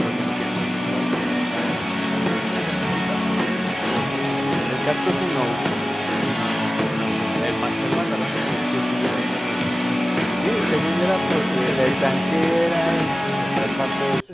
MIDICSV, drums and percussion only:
0, 0, Header, 1, 2, 480
1, 0, Start_track
1, 0, Tempo, 565504
1, 1438, Time_signature, 4, 2, 24, 8
1, 12056, End_track
2, 0, Start_track
2, 0, Title_t, "Drums"
2, 0, Note_on_c, 9, 36, 116
2, 0, Note_on_c, 9, 38, 115
2, 83, Note_off_c, 9, 36, 0
2, 83, Note_off_c, 9, 38, 0
2, 236, Note_on_c, 9, 46, 87
2, 321, Note_off_c, 9, 46, 0
2, 477, Note_on_c, 9, 36, 114
2, 562, Note_off_c, 9, 36, 0
2, 715, Note_on_c, 9, 46, 84
2, 800, Note_off_c, 9, 46, 0
2, 959, Note_on_c, 9, 36, 123
2, 959, Note_on_c, 9, 38, 121
2, 1044, Note_off_c, 9, 36, 0
2, 1044, Note_off_c, 9, 38, 0
2, 1194, Note_on_c, 9, 46, 90
2, 1279, Note_off_c, 9, 46, 0
2, 1322, Note_on_c, 9, 38, 75
2, 1407, Note_off_c, 9, 38, 0
2, 1441, Note_on_c, 9, 36, 112
2, 1526, Note_off_c, 9, 36, 0
2, 1684, Note_on_c, 9, 46, 86
2, 1768, Note_off_c, 9, 46, 0
2, 1919, Note_on_c, 9, 38, 107
2, 1920, Note_on_c, 9, 36, 118
2, 2004, Note_off_c, 9, 38, 0
2, 2005, Note_off_c, 9, 36, 0
2, 2166, Note_on_c, 9, 46, 82
2, 2251, Note_off_c, 9, 46, 0
2, 2402, Note_on_c, 9, 36, 117
2, 2486, Note_off_c, 9, 36, 0
2, 2640, Note_on_c, 9, 46, 80
2, 2725, Note_off_c, 9, 46, 0
2, 2881, Note_on_c, 9, 38, 125
2, 2882, Note_on_c, 9, 36, 120
2, 2966, Note_off_c, 9, 38, 0
2, 2967, Note_off_c, 9, 36, 0
2, 3126, Note_on_c, 9, 46, 77
2, 3211, Note_off_c, 9, 46, 0
2, 3247, Note_on_c, 9, 38, 74
2, 3332, Note_off_c, 9, 38, 0
2, 3364, Note_on_c, 9, 36, 107
2, 3449, Note_off_c, 9, 36, 0
2, 3605, Note_on_c, 9, 46, 82
2, 3690, Note_off_c, 9, 46, 0
2, 3839, Note_on_c, 9, 38, 111
2, 3843, Note_on_c, 9, 36, 112
2, 3924, Note_off_c, 9, 38, 0
2, 3928, Note_off_c, 9, 36, 0
2, 4084, Note_on_c, 9, 46, 81
2, 4169, Note_off_c, 9, 46, 0
2, 4324, Note_on_c, 9, 36, 111
2, 4409, Note_off_c, 9, 36, 0
2, 4566, Note_on_c, 9, 46, 79
2, 4651, Note_off_c, 9, 46, 0
2, 4799, Note_on_c, 9, 38, 120
2, 4803, Note_on_c, 9, 36, 123
2, 4883, Note_off_c, 9, 38, 0
2, 4888, Note_off_c, 9, 36, 0
2, 5040, Note_on_c, 9, 46, 85
2, 5125, Note_off_c, 9, 46, 0
2, 5161, Note_on_c, 9, 38, 77
2, 5246, Note_off_c, 9, 38, 0
2, 5286, Note_on_c, 9, 36, 114
2, 5287, Note_on_c, 9, 49, 98
2, 5371, Note_off_c, 9, 36, 0
2, 5372, Note_off_c, 9, 49, 0
2, 5525, Note_on_c, 9, 46, 89
2, 5610, Note_off_c, 9, 46, 0
2, 5766, Note_on_c, 9, 36, 116
2, 5767, Note_on_c, 9, 38, 109
2, 5851, Note_off_c, 9, 36, 0
2, 5852, Note_off_c, 9, 38, 0
2, 6004, Note_on_c, 9, 46, 89
2, 6089, Note_off_c, 9, 46, 0
2, 6247, Note_on_c, 9, 36, 111
2, 6332, Note_off_c, 9, 36, 0
2, 6485, Note_on_c, 9, 46, 81
2, 6570, Note_off_c, 9, 46, 0
2, 6725, Note_on_c, 9, 36, 114
2, 6725, Note_on_c, 9, 38, 125
2, 6810, Note_off_c, 9, 36, 0
2, 6810, Note_off_c, 9, 38, 0
2, 6965, Note_on_c, 9, 46, 82
2, 7050, Note_off_c, 9, 46, 0
2, 7084, Note_on_c, 9, 38, 74
2, 7169, Note_off_c, 9, 38, 0
2, 7204, Note_on_c, 9, 36, 108
2, 7289, Note_off_c, 9, 36, 0
2, 7442, Note_on_c, 9, 46, 83
2, 7527, Note_off_c, 9, 46, 0
2, 7678, Note_on_c, 9, 38, 114
2, 7680, Note_on_c, 9, 36, 112
2, 7763, Note_off_c, 9, 38, 0
2, 7765, Note_off_c, 9, 36, 0
2, 7914, Note_on_c, 9, 46, 83
2, 7999, Note_off_c, 9, 46, 0
2, 8159, Note_on_c, 9, 36, 115
2, 8243, Note_off_c, 9, 36, 0
2, 8393, Note_on_c, 9, 46, 80
2, 8478, Note_off_c, 9, 46, 0
2, 8635, Note_on_c, 9, 38, 118
2, 8636, Note_on_c, 9, 36, 122
2, 8720, Note_off_c, 9, 38, 0
2, 8721, Note_off_c, 9, 36, 0
2, 8871, Note_on_c, 9, 46, 85
2, 8956, Note_off_c, 9, 46, 0
2, 8991, Note_on_c, 9, 38, 76
2, 9076, Note_off_c, 9, 38, 0
2, 9115, Note_on_c, 9, 36, 109
2, 9199, Note_off_c, 9, 36, 0
2, 9356, Note_on_c, 9, 46, 86
2, 9441, Note_off_c, 9, 46, 0
2, 9594, Note_on_c, 9, 38, 114
2, 9595, Note_on_c, 9, 36, 113
2, 9679, Note_off_c, 9, 38, 0
2, 9680, Note_off_c, 9, 36, 0
2, 9830, Note_on_c, 9, 46, 88
2, 9915, Note_off_c, 9, 46, 0
2, 10073, Note_on_c, 9, 36, 120
2, 10158, Note_off_c, 9, 36, 0
2, 10309, Note_on_c, 9, 46, 84
2, 10394, Note_off_c, 9, 46, 0
2, 10553, Note_on_c, 9, 36, 122
2, 10553, Note_on_c, 9, 38, 123
2, 10638, Note_off_c, 9, 36, 0
2, 10638, Note_off_c, 9, 38, 0
2, 10794, Note_on_c, 9, 46, 81
2, 10879, Note_off_c, 9, 46, 0
2, 10915, Note_on_c, 9, 38, 79
2, 11000, Note_off_c, 9, 38, 0
2, 11035, Note_on_c, 9, 36, 108
2, 11120, Note_off_c, 9, 36, 0
2, 11278, Note_on_c, 9, 46, 85
2, 11363, Note_off_c, 9, 46, 0
2, 11515, Note_on_c, 9, 36, 118
2, 11515, Note_on_c, 9, 38, 117
2, 11600, Note_off_c, 9, 36, 0
2, 11600, Note_off_c, 9, 38, 0
2, 11762, Note_on_c, 9, 46, 76
2, 11847, Note_off_c, 9, 46, 0
2, 11997, Note_on_c, 9, 36, 110
2, 12000, Note_on_c, 9, 38, 68
2, 12056, Note_off_c, 9, 36, 0
2, 12056, Note_off_c, 9, 38, 0
2, 12056, End_track
0, 0, End_of_file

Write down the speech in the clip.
porque no tienen el ritual y se quitan el... Bueno, El no es necesariamente el casco, pero es porque el... El casco es un oath, Ey, nada más. No, so- el ser Mandalorian es que sigues esas reglas. Sí, según yo era porque del clan que era él, esa era parte de su...